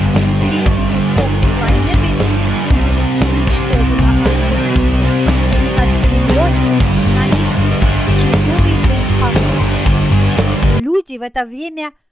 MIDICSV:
0, 0, Header, 1, 4, 480
1, 0, Start_track
1, 0, Tempo, 510204
1, 624, Time_signature, 4, 2, 24, 8
1, 10159, End_track
2, 0, Start_track
2, 0, Title_t, "Distorted electric guitar"
2, 0, Program_c, 0, 30
2, 0, Note_on_c, 0, 43, 92
2, 0, Note_on_c, 0, 50, 61
2, 0, Note_on_c, 0, 55, 66
2, 128, Note_off_c, 0, 43, 0
2, 138, Note_off_c, 0, 50, 0
2, 139, Note_on_c, 0, 43, 75
2, 150, Note_on_c, 0, 50, 69
2, 154, Note_off_c, 0, 55, 0
2, 158, Note_on_c, 0, 55, 74
2, 378, Note_off_c, 0, 55, 0
2, 382, Note_on_c, 0, 55, 68
2, 386, Note_off_c, 0, 50, 0
2, 398, Note_on_c, 0, 50, 53
2, 614, Note_off_c, 0, 43, 0
2, 623, Note_off_c, 0, 50, 0
2, 625, Note_on_c, 0, 43, 95
2, 634, Note_on_c, 0, 50, 100
2, 642, Note_off_c, 0, 55, 0
2, 645, Note_on_c, 0, 55, 113
2, 864, Note_off_c, 0, 55, 0
2, 868, Note_on_c, 0, 55, 65
2, 877, Note_off_c, 0, 50, 0
2, 888, Note_on_c, 0, 50, 53
2, 1100, Note_off_c, 0, 43, 0
2, 1107, Note_off_c, 0, 50, 0
2, 1112, Note_on_c, 0, 43, 66
2, 1118, Note_on_c, 0, 50, 72
2, 1126, Note_off_c, 0, 55, 0
2, 1130, Note_on_c, 0, 55, 81
2, 1343, Note_off_c, 0, 55, 0
2, 1346, Note_on_c, 0, 55, 65
2, 1355, Note_off_c, 0, 50, 0
2, 1367, Note_on_c, 0, 50, 59
2, 1577, Note_off_c, 0, 43, 0
2, 1587, Note_off_c, 0, 50, 0
2, 1589, Note_on_c, 0, 43, 92
2, 1598, Note_on_c, 0, 50, 98
2, 1607, Note_off_c, 0, 55, 0
2, 1611, Note_on_c, 0, 55, 103
2, 1824, Note_off_c, 0, 55, 0
2, 1828, Note_on_c, 0, 55, 72
2, 1836, Note_off_c, 0, 50, 0
2, 1847, Note_on_c, 0, 50, 57
2, 2063, Note_off_c, 0, 43, 0
2, 2072, Note_off_c, 0, 50, 0
2, 2074, Note_on_c, 0, 43, 69
2, 2084, Note_on_c, 0, 50, 76
2, 2086, Note_off_c, 0, 55, 0
2, 2090, Note_on_c, 0, 55, 87
2, 2313, Note_off_c, 0, 55, 0
2, 2317, Note_on_c, 0, 55, 70
2, 2325, Note_off_c, 0, 50, 0
2, 2336, Note_on_c, 0, 50, 61
2, 2537, Note_off_c, 0, 43, 0
2, 2547, Note_off_c, 0, 50, 0
2, 2551, Note_on_c, 0, 48, 101
2, 2554, Note_off_c, 0, 55, 0
2, 2557, Note_on_c, 0, 55, 99
2, 2565, Note_on_c, 0, 60, 114
2, 2794, Note_off_c, 0, 60, 0
2, 2798, Note_on_c, 0, 60, 68
2, 2812, Note_off_c, 0, 55, 0
2, 2816, Note_on_c, 0, 55, 56
2, 3032, Note_off_c, 0, 48, 0
2, 3035, Note_on_c, 0, 48, 71
2, 3041, Note_off_c, 0, 55, 0
2, 3045, Note_on_c, 0, 55, 87
2, 3050, Note_off_c, 0, 60, 0
2, 3053, Note_on_c, 0, 60, 78
2, 3277, Note_off_c, 0, 60, 0
2, 3281, Note_on_c, 0, 60, 70
2, 3293, Note_off_c, 0, 55, 0
2, 3296, Note_on_c, 0, 55, 62
2, 3509, Note_off_c, 0, 48, 0
2, 3512, Note_on_c, 0, 48, 99
2, 3521, Note_off_c, 0, 55, 0
2, 3523, Note_off_c, 0, 60, 0
2, 3525, Note_on_c, 0, 55, 91
2, 3534, Note_on_c, 0, 60, 95
2, 3748, Note_off_c, 0, 60, 0
2, 3759, Note_on_c, 0, 60, 68
2, 3776, Note_off_c, 0, 55, 0
2, 3780, Note_on_c, 0, 55, 59
2, 3986, Note_off_c, 0, 48, 0
2, 3997, Note_on_c, 0, 48, 69
2, 4001, Note_off_c, 0, 55, 0
2, 4002, Note_off_c, 0, 60, 0
2, 4004, Note_on_c, 0, 55, 76
2, 4013, Note_on_c, 0, 60, 85
2, 4227, Note_off_c, 0, 60, 0
2, 4238, Note_on_c, 0, 60, 78
2, 4251, Note_off_c, 0, 55, 0
2, 4254, Note_on_c, 0, 55, 53
2, 4465, Note_off_c, 0, 48, 0
2, 4473, Note_off_c, 0, 55, 0
2, 4476, Note_on_c, 0, 48, 102
2, 4484, Note_off_c, 0, 60, 0
2, 4484, Note_on_c, 0, 55, 109
2, 4495, Note_on_c, 0, 60, 104
2, 4707, Note_off_c, 0, 60, 0
2, 4718, Note_on_c, 0, 60, 73
2, 4731, Note_off_c, 0, 55, 0
2, 4742, Note_on_c, 0, 55, 57
2, 4945, Note_off_c, 0, 48, 0
2, 4957, Note_on_c, 0, 48, 75
2, 4958, Note_off_c, 0, 55, 0
2, 4962, Note_off_c, 0, 60, 0
2, 4969, Note_on_c, 0, 55, 81
2, 4974, Note_on_c, 0, 60, 86
2, 5184, Note_off_c, 0, 60, 0
2, 5195, Note_on_c, 0, 60, 75
2, 5201, Note_off_c, 0, 55, 0
2, 5213, Note_on_c, 0, 55, 55
2, 5416, Note_off_c, 0, 48, 0
2, 5424, Note_off_c, 0, 55, 0
2, 5427, Note_on_c, 0, 48, 89
2, 5432, Note_off_c, 0, 60, 0
2, 5435, Note_on_c, 0, 55, 100
2, 5444, Note_on_c, 0, 60, 99
2, 5663, Note_off_c, 0, 60, 0
2, 5674, Note_on_c, 0, 60, 77
2, 5678, Note_off_c, 0, 55, 0
2, 5690, Note_on_c, 0, 55, 57
2, 5894, Note_off_c, 0, 48, 0
2, 5905, Note_off_c, 0, 55, 0
2, 5905, Note_on_c, 0, 48, 73
2, 5914, Note_off_c, 0, 60, 0
2, 5916, Note_on_c, 0, 55, 80
2, 5925, Note_on_c, 0, 60, 80
2, 6136, Note_off_c, 0, 60, 0
2, 6147, Note_on_c, 0, 60, 66
2, 6157, Note_off_c, 0, 55, 0
2, 6169, Note_on_c, 0, 55, 53
2, 6376, Note_off_c, 0, 48, 0
2, 6377, Note_off_c, 0, 60, 0
2, 6387, Note_on_c, 0, 43, 99
2, 6388, Note_off_c, 0, 55, 0
2, 6394, Note_on_c, 0, 50, 105
2, 6402, Note_on_c, 0, 55, 111
2, 6858, Note_off_c, 0, 43, 0
2, 6860, Note_off_c, 0, 50, 0
2, 6862, Note_on_c, 0, 43, 75
2, 6871, Note_on_c, 0, 50, 78
2, 6877, Note_off_c, 0, 55, 0
2, 6881, Note_on_c, 0, 55, 90
2, 7101, Note_off_c, 0, 55, 0
2, 7104, Note_on_c, 0, 55, 84
2, 7111, Note_off_c, 0, 50, 0
2, 7122, Note_on_c, 0, 50, 63
2, 7345, Note_off_c, 0, 43, 0
2, 7346, Note_off_c, 0, 50, 0
2, 7349, Note_on_c, 0, 43, 80
2, 7358, Note_on_c, 0, 50, 93
2, 7362, Note_off_c, 0, 55, 0
2, 7366, Note_on_c, 0, 55, 89
2, 7583, Note_off_c, 0, 55, 0
2, 7587, Note_on_c, 0, 55, 80
2, 7592, Note_off_c, 0, 50, 0
2, 7603, Note_on_c, 0, 50, 61
2, 7819, Note_off_c, 0, 43, 0
2, 7828, Note_off_c, 0, 50, 0
2, 7830, Note_on_c, 0, 43, 75
2, 7840, Note_on_c, 0, 50, 86
2, 7845, Note_off_c, 0, 55, 0
2, 7849, Note_on_c, 0, 55, 88
2, 8300, Note_off_c, 0, 43, 0
2, 8307, Note_off_c, 0, 50, 0
2, 8311, Note_on_c, 0, 43, 101
2, 8319, Note_on_c, 0, 50, 101
2, 8321, Note_off_c, 0, 55, 0
2, 8325, Note_on_c, 0, 55, 112
2, 8784, Note_off_c, 0, 43, 0
2, 8792, Note_off_c, 0, 50, 0
2, 8796, Note_on_c, 0, 43, 78
2, 8803, Note_on_c, 0, 50, 92
2, 8809, Note_off_c, 0, 55, 0
2, 8813, Note_on_c, 0, 55, 88
2, 9025, Note_off_c, 0, 55, 0
2, 9028, Note_on_c, 0, 55, 76
2, 9034, Note_off_c, 0, 50, 0
2, 9046, Note_on_c, 0, 50, 61
2, 9263, Note_off_c, 0, 43, 0
2, 9274, Note_off_c, 0, 50, 0
2, 9274, Note_on_c, 0, 43, 87
2, 9285, Note_on_c, 0, 50, 91
2, 9288, Note_off_c, 0, 55, 0
2, 9292, Note_on_c, 0, 55, 80
2, 9504, Note_off_c, 0, 55, 0
2, 9508, Note_on_c, 0, 55, 80
2, 9518, Note_off_c, 0, 50, 0
2, 9529, Note_on_c, 0, 50, 65
2, 9736, Note_off_c, 0, 43, 0
2, 9747, Note_on_c, 0, 43, 72
2, 9749, Note_off_c, 0, 50, 0
2, 9761, Note_on_c, 0, 50, 77
2, 9764, Note_off_c, 0, 55, 0
2, 9767, Note_on_c, 0, 55, 94
2, 10159, Note_off_c, 0, 43, 0
2, 10159, Note_off_c, 0, 50, 0
2, 10159, Note_off_c, 0, 55, 0
2, 10159, End_track
3, 0, Start_track
3, 0, Title_t, "Picked electric bass"
3, 0, Program_c, 1, 34
3, 134, Note_on_c, 1, 31, 84
3, 445, Note_off_c, 1, 31, 0
3, 620, Note_on_c, 1, 31, 90
3, 929, Note_off_c, 1, 31, 0
3, 1096, Note_on_c, 1, 31, 93
3, 1407, Note_off_c, 1, 31, 0
3, 1581, Note_on_c, 1, 31, 95
3, 1736, Note_off_c, 1, 31, 0
3, 1825, Note_on_c, 1, 31, 82
3, 1979, Note_off_c, 1, 31, 0
3, 2065, Note_on_c, 1, 31, 76
3, 2374, Note_off_c, 1, 31, 0
3, 2547, Note_on_c, 1, 36, 83
3, 2855, Note_off_c, 1, 36, 0
3, 3018, Note_on_c, 1, 36, 90
3, 3329, Note_off_c, 1, 36, 0
3, 3510, Note_on_c, 1, 36, 87
3, 3664, Note_off_c, 1, 36, 0
3, 3749, Note_on_c, 1, 36, 87
3, 3904, Note_off_c, 1, 36, 0
3, 3986, Note_on_c, 1, 36, 76
3, 4295, Note_off_c, 1, 36, 0
3, 4476, Note_on_c, 1, 36, 83
3, 4783, Note_off_c, 1, 36, 0
3, 4949, Note_on_c, 1, 36, 89
3, 5258, Note_off_c, 1, 36, 0
3, 5441, Note_on_c, 1, 36, 85
3, 5593, Note_off_c, 1, 36, 0
3, 5684, Note_on_c, 1, 36, 85
3, 5835, Note_off_c, 1, 36, 0
3, 5918, Note_on_c, 1, 36, 79
3, 6224, Note_off_c, 1, 36, 0
3, 6401, Note_on_c, 1, 31, 96
3, 6546, Note_off_c, 1, 31, 0
3, 6633, Note_on_c, 1, 31, 95
3, 6781, Note_off_c, 1, 31, 0
3, 6886, Note_on_c, 1, 31, 87
3, 7029, Note_off_c, 1, 31, 0
3, 7125, Note_on_c, 1, 31, 93
3, 7269, Note_off_c, 1, 31, 0
3, 7357, Note_on_c, 1, 31, 99
3, 7503, Note_off_c, 1, 31, 0
3, 7605, Note_on_c, 1, 31, 88
3, 7748, Note_off_c, 1, 31, 0
3, 7841, Note_on_c, 1, 31, 83
3, 7986, Note_off_c, 1, 31, 0
3, 8078, Note_on_c, 1, 31, 91
3, 8223, Note_off_c, 1, 31, 0
3, 8312, Note_on_c, 1, 31, 90
3, 8459, Note_off_c, 1, 31, 0
3, 8557, Note_on_c, 1, 31, 89
3, 8702, Note_off_c, 1, 31, 0
3, 8790, Note_on_c, 1, 31, 92
3, 8937, Note_off_c, 1, 31, 0
3, 9031, Note_on_c, 1, 31, 90
3, 9177, Note_off_c, 1, 31, 0
3, 9276, Note_on_c, 1, 31, 98
3, 9420, Note_off_c, 1, 31, 0
3, 9514, Note_on_c, 1, 31, 90
3, 9659, Note_off_c, 1, 31, 0
3, 9758, Note_on_c, 1, 31, 86
3, 9901, Note_off_c, 1, 31, 0
3, 9994, Note_on_c, 1, 31, 95
3, 10138, Note_off_c, 1, 31, 0
3, 10159, End_track
4, 0, Start_track
4, 0, Title_t, "Drums"
4, 144, Note_on_c, 9, 46, 73
4, 152, Note_on_c, 9, 38, 99
4, 238, Note_off_c, 9, 46, 0
4, 246, Note_off_c, 9, 38, 0
4, 384, Note_on_c, 9, 46, 56
4, 478, Note_off_c, 9, 46, 0
4, 621, Note_on_c, 9, 46, 84
4, 622, Note_on_c, 9, 36, 116
4, 715, Note_off_c, 9, 46, 0
4, 716, Note_off_c, 9, 36, 0
4, 865, Note_on_c, 9, 46, 57
4, 959, Note_off_c, 9, 46, 0
4, 1103, Note_on_c, 9, 46, 76
4, 1111, Note_on_c, 9, 38, 117
4, 1197, Note_off_c, 9, 46, 0
4, 1205, Note_off_c, 9, 38, 0
4, 1345, Note_on_c, 9, 36, 90
4, 1348, Note_on_c, 9, 46, 59
4, 1439, Note_off_c, 9, 36, 0
4, 1442, Note_off_c, 9, 46, 0
4, 1584, Note_on_c, 9, 36, 87
4, 1586, Note_on_c, 9, 46, 77
4, 1678, Note_off_c, 9, 36, 0
4, 1680, Note_off_c, 9, 46, 0
4, 1820, Note_on_c, 9, 46, 53
4, 1824, Note_on_c, 9, 36, 89
4, 1914, Note_off_c, 9, 46, 0
4, 1918, Note_off_c, 9, 36, 0
4, 2063, Note_on_c, 9, 46, 70
4, 2072, Note_on_c, 9, 38, 97
4, 2157, Note_off_c, 9, 46, 0
4, 2166, Note_off_c, 9, 38, 0
4, 2309, Note_on_c, 9, 46, 54
4, 2403, Note_off_c, 9, 46, 0
4, 2539, Note_on_c, 9, 46, 77
4, 2545, Note_on_c, 9, 36, 116
4, 2633, Note_off_c, 9, 46, 0
4, 2639, Note_off_c, 9, 36, 0
4, 2781, Note_on_c, 9, 46, 50
4, 2875, Note_off_c, 9, 46, 0
4, 3018, Note_on_c, 9, 46, 73
4, 3026, Note_on_c, 9, 38, 109
4, 3112, Note_off_c, 9, 46, 0
4, 3120, Note_off_c, 9, 38, 0
4, 3264, Note_on_c, 9, 46, 53
4, 3268, Note_on_c, 9, 36, 88
4, 3358, Note_off_c, 9, 46, 0
4, 3363, Note_off_c, 9, 36, 0
4, 3507, Note_on_c, 9, 46, 67
4, 3510, Note_on_c, 9, 36, 84
4, 3602, Note_off_c, 9, 46, 0
4, 3604, Note_off_c, 9, 36, 0
4, 3750, Note_on_c, 9, 46, 57
4, 3752, Note_on_c, 9, 36, 85
4, 3844, Note_off_c, 9, 46, 0
4, 3846, Note_off_c, 9, 36, 0
4, 3996, Note_on_c, 9, 46, 72
4, 4005, Note_on_c, 9, 38, 99
4, 4091, Note_off_c, 9, 46, 0
4, 4099, Note_off_c, 9, 38, 0
4, 4239, Note_on_c, 9, 46, 55
4, 4333, Note_off_c, 9, 46, 0
4, 4477, Note_on_c, 9, 36, 111
4, 4479, Note_on_c, 9, 46, 79
4, 4571, Note_off_c, 9, 36, 0
4, 4574, Note_off_c, 9, 46, 0
4, 4723, Note_on_c, 9, 46, 61
4, 4817, Note_off_c, 9, 46, 0
4, 4961, Note_on_c, 9, 46, 75
4, 4969, Note_on_c, 9, 38, 111
4, 5055, Note_off_c, 9, 46, 0
4, 5063, Note_off_c, 9, 38, 0
4, 5199, Note_on_c, 9, 36, 84
4, 5203, Note_on_c, 9, 46, 64
4, 5293, Note_off_c, 9, 36, 0
4, 5297, Note_off_c, 9, 46, 0
4, 5440, Note_on_c, 9, 36, 82
4, 5443, Note_on_c, 9, 46, 72
4, 5534, Note_off_c, 9, 36, 0
4, 5537, Note_off_c, 9, 46, 0
4, 5679, Note_on_c, 9, 36, 88
4, 5679, Note_on_c, 9, 46, 56
4, 5773, Note_off_c, 9, 36, 0
4, 5773, Note_off_c, 9, 46, 0
4, 5914, Note_on_c, 9, 46, 75
4, 5923, Note_on_c, 9, 38, 106
4, 6008, Note_off_c, 9, 46, 0
4, 6017, Note_off_c, 9, 38, 0
4, 6158, Note_on_c, 9, 46, 56
4, 6252, Note_off_c, 9, 46, 0
4, 6401, Note_on_c, 9, 36, 117
4, 6403, Note_on_c, 9, 49, 126
4, 6403, Note_on_c, 9, 57, 91
4, 6495, Note_off_c, 9, 36, 0
4, 6497, Note_off_c, 9, 49, 0
4, 6497, Note_off_c, 9, 57, 0
4, 6643, Note_on_c, 9, 57, 62
4, 6737, Note_off_c, 9, 57, 0
4, 6882, Note_on_c, 9, 57, 86
4, 6891, Note_on_c, 9, 38, 114
4, 6976, Note_off_c, 9, 57, 0
4, 6985, Note_off_c, 9, 38, 0
4, 7118, Note_on_c, 9, 57, 68
4, 7212, Note_off_c, 9, 57, 0
4, 7358, Note_on_c, 9, 36, 86
4, 7360, Note_on_c, 9, 57, 82
4, 7452, Note_off_c, 9, 36, 0
4, 7454, Note_off_c, 9, 57, 0
4, 7600, Note_on_c, 9, 57, 67
4, 7694, Note_off_c, 9, 57, 0
4, 7834, Note_on_c, 9, 57, 88
4, 7842, Note_on_c, 9, 38, 112
4, 7928, Note_off_c, 9, 57, 0
4, 7936, Note_off_c, 9, 38, 0
4, 8075, Note_on_c, 9, 57, 64
4, 8077, Note_on_c, 9, 36, 88
4, 8169, Note_off_c, 9, 57, 0
4, 8171, Note_off_c, 9, 36, 0
4, 8315, Note_on_c, 9, 57, 89
4, 8317, Note_on_c, 9, 36, 124
4, 8409, Note_off_c, 9, 57, 0
4, 8412, Note_off_c, 9, 36, 0
4, 8556, Note_on_c, 9, 57, 73
4, 8650, Note_off_c, 9, 57, 0
4, 8798, Note_on_c, 9, 57, 95
4, 8806, Note_on_c, 9, 38, 111
4, 8892, Note_off_c, 9, 57, 0
4, 8901, Note_off_c, 9, 38, 0
4, 9044, Note_on_c, 9, 57, 71
4, 9138, Note_off_c, 9, 57, 0
4, 9278, Note_on_c, 9, 36, 90
4, 9279, Note_on_c, 9, 57, 87
4, 9372, Note_off_c, 9, 36, 0
4, 9373, Note_off_c, 9, 57, 0
4, 9522, Note_on_c, 9, 57, 70
4, 9616, Note_off_c, 9, 57, 0
4, 9762, Note_on_c, 9, 57, 87
4, 9770, Note_on_c, 9, 38, 118
4, 9856, Note_off_c, 9, 57, 0
4, 9864, Note_off_c, 9, 38, 0
4, 9998, Note_on_c, 9, 36, 86
4, 10005, Note_on_c, 9, 57, 60
4, 10092, Note_off_c, 9, 36, 0
4, 10099, Note_off_c, 9, 57, 0
4, 10159, End_track
0, 0, End_of_file